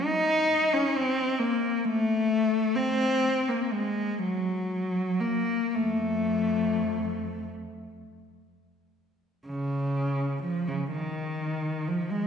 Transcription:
0, 0, Header, 1, 2, 480
1, 0, Start_track
1, 0, Tempo, 906344
1, 17, Time_signature, 6, 3, 24, 8
1, 1456, Tempo, 975610
1, 2416, Tempo, 1030928
1, 2896, Tempo, 1169591
1, 3376, Tempo, 1217039
1, 3856, Tempo, 1354402
1, 4336, Tempo, 953895
1, 5740, End_track
2, 0, Start_track
2, 0, Title_t, "Cello"
2, 0, Program_c, 0, 42
2, 15, Note_on_c, 0, 63, 91
2, 378, Note_off_c, 0, 63, 0
2, 388, Note_on_c, 0, 61, 78
2, 502, Note_off_c, 0, 61, 0
2, 511, Note_on_c, 0, 60, 82
2, 736, Note_on_c, 0, 58, 77
2, 743, Note_off_c, 0, 60, 0
2, 975, Note_on_c, 0, 57, 89
2, 977, Note_off_c, 0, 58, 0
2, 1456, Note_off_c, 0, 57, 0
2, 1456, Note_on_c, 0, 60, 93
2, 1813, Note_off_c, 0, 60, 0
2, 1817, Note_on_c, 0, 58, 70
2, 1933, Note_on_c, 0, 56, 75
2, 1939, Note_off_c, 0, 58, 0
2, 2178, Note_off_c, 0, 56, 0
2, 2182, Note_on_c, 0, 54, 75
2, 2639, Note_off_c, 0, 54, 0
2, 2649, Note_on_c, 0, 58, 74
2, 2898, Note_off_c, 0, 58, 0
2, 2899, Note_on_c, 0, 41, 57
2, 2899, Note_on_c, 0, 57, 72
2, 3594, Note_off_c, 0, 41, 0
2, 3610, Note_off_c, 0, 57, 0
2, 4335, Note_on_c, 0, 49, 74
2, 4793, Note_off_c, 0, 49, 0
2, 4815, Note_on_c, 0, 53, 66
2, 4933, Note_off_c, 0, 53, 0
2, 4943, Note_on_c, 0, 49, 61
2, 5061, Note_off_c, 0, 49, 0
2, 5064, Note_on_c, 0, 51, 65
2, 5535, Note_off_c, 0, 51, 0
2, 5544, Note_on_c, 0, 53, 70
2, 5660, Note_off_c, 0, 53, 0
2, 5662, Note_on_c, 0, 56, 68
2, 5740, Note_off_c, 0, 56, 0
2, 5740, End_track
0, 0, End_of_file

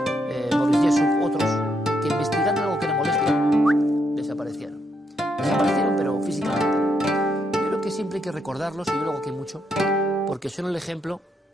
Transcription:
0, 0, Header, 1, 2, 480
1, 0, Start_track
1, 0, Tempo, 911854
1, 742, Time_signature, 2, 2, 24, 8
1, 1228, Tempo, 947867
1, 3628, Tempo, 911854
1, 5345, End_track
2, 0, Start_track
2, 0, Title_t, "Guzheng"
2, 0, Program_c, 0, 107
2, 0, Note_on_c, 0, 48, 39
2, 0, Note_on_c, 0, 67, 62
2, 0, Note_on_c, 0, 72, 73
2, 32, Note_on_c, 0, 74, 72
2, 214, Note_off_c, 0, 67, 0
2, 270, Note_on_c, 0, 62, 67
2, 384, Note_on_c, 0, 65, 64
2, 507, Note_on_c, 0, 67, 65
2, 734, Note_on_c, 0, 45, 46
2, 735, Note_off_c, 0, 48, 0
2, 738, Note_on_c, 0, 69, 80
2, 885, Note_off_c, 0, 67, 0
2, 885, Note_off_c, 0, 69, 0
2, 885, Note_on_c, 0, 67, 80
2, 960, Note_off_c, 0, 72, 0
2, 977, Note_off_c, 0, 67, 0
2, 979, Note_on_c, 0, 69, 71
2, 1004, Note_off_c, 0, 74, 0
2, 1102, Note_off_c, 0, 65, 0
2, 1104, Note_on_c, 0, 65, 63
2, 1222, Note_on_c, 0, 67, 72
2, 1342, Note_off_c, 0, 69, 0
2, 1344, Note_on_c, 0, 69, 59
2, 1471, Note_off_c, 0, 67, 0
2, 1473, Note_on_c, 0, 67, 60
2, 1583, Note_on_c, 0, 79, 25
2, 1588, Note_off_c, 0, 67, 0
2, 1590, Note_on_c, 0, 67, 59
2, 1605, Note_on_c, 0, 77, 28
2, 1628, Note_on_c, 0, 74, 30
2, 1642, Note_on_c, 0, 72, 32
2, 1655, Note_off_c, 0, 69, 0
2, 1657, Note_on_c, 0, 69, 35
2, 1672, Note_off_c, 0, 67, 0
2, 1674, Note_on_c, 0, 67, 35
2, 1694, Note_off_c, 0, 65, 0
2, 1696, Note_on_c, 0, 65, 41
2, 1702, Note_on_c, 0, 50, 41
2, 1703, Note_off_c, 0, 45, 0
2, 1704, Note_off_c, 0, 62, 0
2, 1706, Note_on_c, 0, 62, 59
2, 1830, Note_on_c, 0, 57, 33
2, 2370, Note_off_c, 0, 79, 0
2, 2450, Note_off_c, 0, 77, 0
2, 2563, Note_off_c, 0, 74, 0
2, 2646, Note_off_c, 0, 72, 0
2, 2670, Note_off_c, 0, 65, 0
2, 2672, Note_on_c, 0, 65, 59
2, 2769, Note_off_c, 0, 69, 0
2, 2773, Note_on_c, 0, 48, 27
2, 2791, Note_off_c, 0, 50, 0
2, 2797, Note_on_c, 0, 50, 31
2, 2802, Note_off_c, 0, 57, 0
2, 2812, Note_on_c, 0, 53, 33
2, 2824, Note_on_c, 0, 55, 38
2, 2838, Note_on_c, 0, 57, 39
2, 2851, Note_on_c, 0, 60, 42
2, 2866, Note_off_c, 0, 67, 0
2, 2877, Note_off_c, 0, 62, 0
2, 2879, Note_on_c, 0, 62, 44
2, 2882, Note_off_c, 0, 50, 0
2, 2900, Note_off_c, 0, 65, 0
2, 2902, Note_on_c, 0, 65, 44
2, 2908, Note_off_c, 0, 55, 0
2, 2909, Note_off_c, 0, 48, 0
2, 2910, Note_on_c, 0, 55, 39
2, 2921, Note_on_c, 0, 67, 63
2, 2940, Note_off_c, 0, 53, 0
2, 3292, Note_off_c, 0, 57, 0
2, 3295, Note_on_c, 0, 57, 28
2, 3314, Note_off_c, 0, 60, 0
2, 3316, Note_on_c, 0, 60, 30
2, 3335, Note_off_c, 0, 62, 0
2, 3337, Note_on_c, 0, 62, 34
2, 3348, Note_off_c, 0, 65, 0
2, 3350, Note_on_c, 0, 65, 40
2, 3367, Note_off_c, 0, 67, 0
2, 3369, Note_on_c, 0, 67, 44
2, 3391, Note_on_c, 0, 69, 63
2, 3590, Note_off_c, 0, 69, 0
2, 3592, Note_on_c, 0, 69, 54
2, 3605, Note_off_c, 0, 55, 0
2, 3611, Note_on_c, 0, 55, 42
2, 3625, Note_off_c, 0, 67, 0
2, 3628, Note_on_c, 0, 67, 72
2, 3869, Note_off_c, 0, 69, 0
2, 3871, Note_on_c, 0, 69, 71
2, 4573, Note_off_c, 0, 69, 0
2, 4575, Note_on_c, 0, 69, 73
2, 4670, Note_off_c, 0, 65, 0
2, 4799, Note_off_c, 0, 62, 0
2, 4867, Note_off_c, 0, 67, 0
2, 4885, Note_off_c, 0, 60, 0
2, 5014, Note_off_c, 0, 69, 0
2, 5016, Note_on_c, 0, 69, 52
2, 5032, Note_off_c, 0, 57, 0
2, 5036, Note_off_c, 0, 55, 0
2, 5042, Note_on_c, 0, 55, 52
2, 5062, Note_on_c, 0, 67, 77
2, 5345, Note_off_c, 0, 55, 0
2, 5345, Note_off_c, 0, 67, 0
2, 5345, Note_off_c, 0, 69, 0
2, 5345, End_track
0, 0, End_of_file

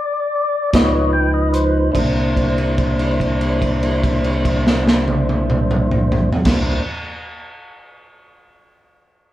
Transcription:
0, 0, Header, 1, 4, 480
1, 0, Start_track
1, 0, Tempo, 768246
1, 706, Tempo, 814111
1, 1186, Time_signature, 12, 3, 24, 8
1, 1186, Tempo, 835655
1, 5424, End_track
2, 0, Start_track
2, 0, Title_t, "Tonewheel organ"
2, 0, Program_c, 0, 16
2, 0, Note_on_c, 0, 74, 101
2, 442, Note_off_c, 0, 74, 0
2, 457, Note_on_c, 0, 53, 59
2, 464, Note_on_c, 0, 63, 61
2, 465, Note_on_c, 0, 71, 53
2, 468, Note_on_c, 0, 75, 89
2, 471, Note_on_c, 0, 73, 104
2, 553, Note_on_c, 0, 74, 73
2, 575, Note_off_c, 0, 75, 0
2, 582, Note_on_c, 0, 75, 98
2, 583, Note_off_c, 0, 74, 0
2, 697, Note_off_c, 0, 75, 0
2, 704, Note_off_c, 0, 73, 0
2, 706, Note_on_c, 0, 79, 93
2, 815, Note_off_c, 0, 79, 0
2, 829, Note_on_c, 0, 75, 84
2, 937, Note_off_c, 0, 75, 0
2, 945, Note_on_c, 0, 72, 101
2, 1161, Note_off_c, 0, 53, 0
2, 1164, Note_off_c, 0, 63, 0
2, 1164, Note_off_c, 0, 71, 0
2, 1164, Note_off_c, 0, 72, 0
2, 1171, Note_on_c, 0, 72, 68
2, 1172, Note_on_c, 0, 62, 65
2, 1176, Note_on_c, 0, 64, 65
2, 1177, Note_on_c, 0, 58, 68
2, 3689, Note_off_c, 0, 62, 0
2, 3689, Note_off_c, 0, 72, 0
2, 3691, Note_off_c, 0, 64, 0
2, 3692, Note_off_c, 0, 58, 0
2, 3774, Note_on_c, 0, 64, 63
2, 3774, Note_on_c, 0, 72, 59
2, 3775, Note_on_c, 0, 58, 60
2, 3775, Note_on_c, 0, 62, 61
2, 3989, Note_off_c, 0, 62, 0
2, 3989, Note_off_c, 0, 64, 0
2, 3989, Note_off_c, 0, 72, 0
2, 3990, Note_off_c, 0, 58, 0
2, 5424, End_track
3, 0, Start_track
3, 0, Title_t, "Analog synth bass"
3, 0, Program_c, 1, 38
3, 457, Note_on_c, 1, 37, 97
3, 1161, Note_off_c, 1, 37, 0
3, 1190, Note_on_c, 1, 36, 92
3, 3699, Note_off_c, 1, 36, 0
3, 3776, Note_on_c, 1, 36, 91
3, 3977, Note_off_c, 1, 36, 0
3, 5424, End_track
4, 0, Start_track
4, 0, Title_t, "Drums"
4, 459, Note_on_c, 9, 42, 77
4, 460, Note_on_c, 9, 36, 89
4, 468, Note_on_c, 9, 38, 107
4, 521, Note_off_c, 9, 42, 0
4, 522, Note_off_c, 9, 36, 0
4, 531, Note_off_c, 9, 38, 0
4, 946, Note_on_c, 9, 42, 52
4, 1005, Note_off_c, 9, 42, 0
4, 1188, Note_on_c, 9, 36, 102
4, 1190, Note_on_c, 9, 49, 80
4, 1245, Note_off_c, 9, 36, 0
4, 1248, Note_off_c, 9, 49, 0
4, 1428, Note_on_c, 9, 36, 60
4, 1430, Note_on_c, 9, 49, 42
4, 1486, Note_off_c, 9, 36, 0
4, 1488, Note_off_c, 9, 49, 0
4, 1551, Note_on_c, 9, 57, 41
4, 1608, Note_off_c, 9, 57, 0
4, 1665, Note_on_c, 9, 49, 41
4, 1667, Note_on_c, 9, 36, 55
4, 1723, Note_off_c, 9, 49, 0
4, 1724, Note_off_c, 9, 36, 0
4, 1788, Note_on_c, 9, 57, 43
4, 1845, Note_off_c, 9, 57, 0
4, 1908, Note_on_c, 9, 36, 55
4, 1912, Note_on_c, 9, 49, 42
4, 1965, Note_off_c, 9, 36, 0
4, 1969, Note_off_c, 9, 49, 0
4, 2028, Note_on_c, 9, 57, 45
4, 2085, Note_off_c, 9, 57, 0
4, 2147, Note_on_c, 9, 36, 60
4, 2148, Note_on_c, 9, 49, 48
4, 2205, Note_off_c, 9, 36, 0
4, 2205, Note_off_c, 9, 49, 0
4, 2268, Note_on_c, 9, 57, 45
4, 2325, Note_off_c, 9, 57, 0
4, 2387, Note_on_c, 9, 36, 59
4, 2388, Note_on_c, 9, 49, 48
4, 2444, Note_off_c, 9, 36, 0
4, 2445, Note_off_c, 9, 49, 0
4, 2506, Note_on_c, 9, 57, 48
4, 2564, Note_off_c, 9, 57, 0
4, 2626, Note_on_c, 9, 36, 65
4, 2627, Note_on_c, 9, 49, 53
4, 2683, Note_off_c, 9, 36, 0
4, 2684, Note_off_c, 9, 49, 0
4, 2751, Note_on_c, 9, 38, 81
4, 2808, Note_off_c, 9, 38, 0
4, 2870, Note_on_c, 9, 38, 84
4, 2927, Note_off_c, 9, 38, 0
4, 2986, Note_on_c, 9, 48, 84
4, 3044, Note_off_c, 9, 48, 0
4, 3109, Note_on_c, 9, 48, 85
4, 3167, Note_off_c, 9, 48, 0
4, 3227, Note_on_c, 9, 47, 86
4, 3284, Note_off_c, 9, 47, 0
4, 3348, Note_on_c, 9, 47, 90
4, 3405, Note_off_c, 9, 47, 0
4, 3467, Note_on_c, 9, 45, 87
4, 3524, Note_off_c, 9, 45, 0
4, 3584, Note_on_c, 9, 45, 101
4, 3641, Note_off_c, 9, 45, 0
4, 3703, Note_on_c, 9, 43, 99
4, 3760, Note_off_c, 9, 43, 0
4, 3774, Note_on_c, 9, 49, 93
4, 3777, Note_on_c, 9, 36, 101
4, 3783, Note_on_c, 9, 38, 89
4, 3831, Note_off_c, 9, 49, 0
4, 3834, Note_off_c, 9, 36, 0
4, 3840, Note_off_c, 9, 38, 0
4, 5424, End_track
0, 0, End_of_file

